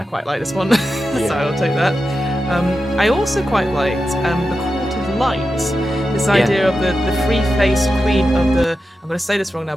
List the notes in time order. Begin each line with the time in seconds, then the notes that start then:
0.35 C#2 C#3 C#4 E4 G#4 C#5 E5
0.90 E4
1.42 B4 F#5
1.95 C#5
2.46 C#4 E4 G#4 G#5
2.99 D#4
3.47 C#4 F#4 C#5 A5
4.50 C#4 E4 C#5 F#5
5.03 E5
5.56 B3 A4 C#5 F#5
6.10 A3
6.54 G#5
6.60 C2 C3 G#3 D#4 G#4 D#5 F#5
7.11 C#4
7.61 G#3 C4 C5 G#5